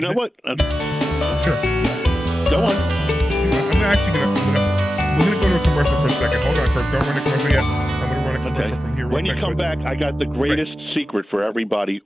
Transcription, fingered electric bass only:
0.59 0.77 D2 medium
0.91 0.99 D3 medium
1.11 1.28 D2 medium
1.32 1.49 C#2 medium
1.63 1.85 A1 medium
1.83 1.93 B2 medium
2.05 2.14 E2 medium
2.25 2.43 E2 loud
2.56 2.66 E3 medium
2.78 2.95 E2 medium
2.98 3.16 D2 medium
3.29 3.53 B1 medium
3.51 3.60 C#3 medium
3.73 3.82 F#2 loud
3.94 4.11 G2 medium
4.24 4.33 G3 medium
4.44 4.63 G2 medium
4.66 4.84 F#2 medium
4.98 5.21 D2 medium
5.21 5.30 E3 medium
5.42 5.51 G3 medium
5.64 5.83 D2 medium
5.98 6.07 D3 medium
6.20 6.39 D2 medium
6.43 6.62 B1 medium
6.77 7.01 A1 medium
7.01 7.11 B2 medium
7.25 7.36 D3 loud
7.50 10.56 D2 medium

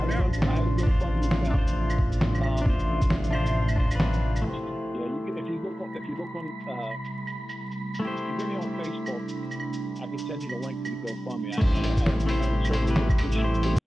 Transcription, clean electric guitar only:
0.00 0.82 D4 medium
0.00 0.85 F4 medium
0.00 0.87 C5 medium
0.83 1.49 D4 medium
0.87 1.52 F4 medium
0.87 1.54 C5 medium
1.50 2.60 D4 medium
1.50 2.64 F4 medium
1.58 2.66 C5 medium
2.62 3.29 D4 medium
2.62 3.31 F4 medium
2.70 3.33 C5 medium
3.31 3.75 D4 medium
3.31 3.76 F4 medium
3.35 3.77 C5 medium
3.76 3.86 D4 medium
3.76 3.88 F4 medium
3.80 3.89 C5 loud
3.87 4.41 D4 medium
3.87 4.43 F4 medium
3.95 4.45 B4 medium
4.41 7.98 A3 medium
4.41 8.01 E4 medium
4.47 8.02 G4 medium
4.47 8.03 C5 medium
7.99 11.56 A3 medium
7.99 11.59 E4 medium
8.05 11.60 G4 medium
8.05 11.61 C5 medium
11.58 12.25 A3 medium
11.58 12.26 E4 medium
11.63 12.27 G4 medium
11.63 12.28 C5 medium
12.26 12.70 A3 medium
12.26 12.71 E4 medium
12.26 12.72 G4 medium
12.30 12.72 C5 loud
12.71 12.81 A3 medium
12.71 12.83 E4 medium
12.71 12.84 G4 medium
12.71 12.84 C5 loud
12.82 13.35 A3 medium
12.82 13.37 E4 medium
12.88 13.39 G4 medium
12.88 13.40 B4 medium
13.36 13.78 A3 medium
13.36 13.78 E4 medium
13.42 13.78 G4 medium
13.42 13.78 C5 medium

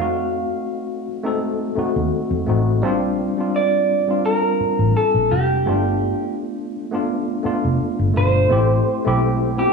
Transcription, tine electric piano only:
0.00 1.06 A3 medium
0.00 1.07 C4 medium
0.00 1.07 D#4 medium
0.00 1.08 F#4 medium
1.23 1.69 A3 medium
1.23 1.70 C4 medium
1.23 1.70 D#4 medium
1.23 1.71 A4 medium
1.76 2.38 A3 medium
1.76 2.39 C4 medium
1.76 2.40 D#4 medium
1.76 2.40 F#4 medium
2.46 2.78 A3 medium
2.46 2.79 C4 medium
2.46 2.80 D#4 medium
2.46 2.80 F#4 medium
2.82 3.30 G3 loud
2.82 3.30 C4 loud
2.82 3.31 D4 medium
2.82 3.31 F4 loud
3.37 3.98 G3 medium
3.37 3.99 C4 medium
3.37 3.99 D4 medium
3.37 4.00 F4 medium
4.08 5.30 G3 medium
4.08 5.30 C4 medium
4.08 5.31 D4 medium
4.08 5.31 F4 medium
5.66 6.74 A3 medium
5.66 6.75 B3 medium
5.66 6.75 D4 medium
5.66 6.76 F4 medium
6.91 7.37 A3 medium
6.91 7.38 B3 medium
6.91 7.38 D4 medium
6.91 7.39 F4 medium
7.43 8.06 A3 medium
7.43 8.06 B3 medium
7.43 8.07 D4 medium
7.43 8.07 F4 medium
8.14 8.46 B2 medium
8.14 8.46 A3 medium
8.14 8.47 D4 medium
8.14 8.47 F4 medium
8.49 8.97 A3 medium
8.49 8.97 C4 medium
8.49 8.98 E4 medium
8.49 8.98 G4 medium
9.04 9.50 A3 medium
9.04 9.51 C4 medium
9.04 9.51 E4 medium
9.04 9.52 G4 medium
9.56 9.72 B3 medium
9.56 9.72 C4 medium
9.56 9.72 E4 medium
9.56 9.65 F4 medium
9.66 9.72 G4 medium

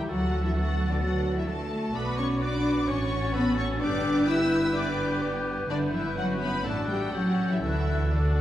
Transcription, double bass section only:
0.10 1.91 D2 medium
1.95 2.84 B1 medium
2.88 3.79 A1 medium
3.81 5.68 G1 medium
5.69 6.61 G1 medium
6.66 7.12 A1 medium
7.13 7.62 A1 medium
7.63 8.41 D2 medium

